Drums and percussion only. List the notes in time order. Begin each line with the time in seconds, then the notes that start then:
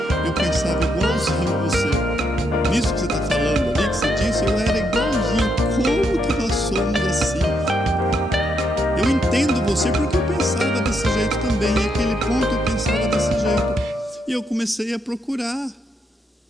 0.10 kick, closed hi-hat
0.36 cross-stick, closed hi-hat
0.55 kick, closed hi-hat
0.82 kick, cross-stick, closed hi-hat
1.00 kick, closed hi-hat
1.27 cross-stick, closed hi-hat
1.47 closed hi-hat
1.73 kick, cross-stick, closed hi-hat
1.92 kick, closed hi-hat
2.18 cross-stick, closed hi-hat
2.38 kick, closed hi-hat
2.65 kick, cross-stick, closed hi-hat
2.83 kick, closed hi-hat
3.10 cross-stick, closed hi-hat
3.30 closed hi-hat
3.56 kick, cross-stick, closed hi-hat
3.75 kick, closed hi-hat
4.01 cross-stick, closed hi-hat
4.21 kick, closed hi-hat
4.47 kick, cross-stick, closed hi-hat
4.66 kick, closed hi-hat
4.93 cross-stick, closed hi-hat
5.13 closed hi-hat
5.39 kick, cross-stick, closed hi-hat
5.57 kick, closed hi-hat
5.84 cross-stick, closed hi-hat
6.03 kick, closed hi-hat
6.30 kick, cross-stick, closed hi-hat
6.49 kick, closed hi-hat
6.76 cross-stick, closed hi-hat
6.96 closed hi-hat
7.21 kick, cross-stick, closed hi-hat
7.41 kick, closed hi-hat
7.67 cross-stick, closed hi-hat
7.86 kick, closed hi-hat
8.13 kick, cross-stick, closed hi-hat
8.32 kick, closed hi-hat
8.58 cross-stick, closed hi-hat
8.77 closed hi-hat
9.03 kick, cross-stick, closed hi-hat
9.23 kick, closed hi-hat
9.48 cross-stick, closed hi-hat
9.68 kick, closed hi-hat
9.94 kick, cross-stick, closed hi-hat
10.13 kick, closed hi-hat
10.40 cross-stick, closed hi-hat
10.60 closed hi-hat
10.86 kick, cross-stick, closed hi-hat
11.05 kick, closed hi-hat
11.31 cross-stick, closed hi-hat
11.50 kick, closed hi-hat
11.76 kick, cross-stick, closed hi-hat
11.95 kick, closed hi-hat
12.21 cross-stick, closed hi-hat
12.41 closed hi-hat
12.67 kick, cross-stick, closed hi-hat
12.86 kick, closed hi-hat
13.12 cross-stick, closed hi-hat
13.31 kick, closed hi-hat
13.57 kick, cross-stick, closed hi-hat
13.77 kick, crash